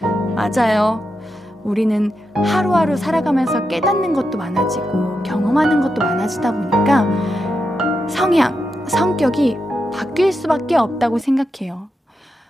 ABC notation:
X:1
M:3/4
L:1/8
Q:1/4=81
K:G#dor
V:1 name="Upright piano"
[Aa]4 z2 | [Gg]3 [dd'] [cc']2 | [Bb]3 [ff'] [ee']2 | [Aa]3 [ee'] [dd']2 |
[Aa]2 [Gg]3 z |]
V:2 name="Upright piano"
[G,,,G,,F,A,D]6 | [G,,,G,,] F, B, D F D | [G,,,G,,] F, B, D F D | [G,,,G,,] F, A, D F D |
[G,,,G,,] G, B, D B, D |]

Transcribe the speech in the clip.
맞아요. 우리는 하루하루 살아가면서 깨닫는 것도 많아지고 경험하는 것도 많아지다 보니까 성향, 성격이 바뀔 수밖에 없다고 생각해요.